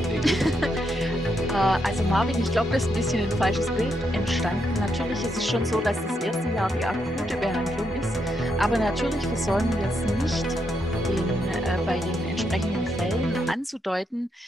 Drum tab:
HH |x--xx--xx--xx--x|x--xx--xx--xx--x|x--xx--xx--xx--x|x--xx--xx--xx--x|
CL |----------x-----|----------------|------x---x-----|----------------|

HH |x--xx--xx--xx--x|x--xx--xx--xx--x|x--xx--xx--xx--x|
CL |----------x-----|----------------|----------x-----|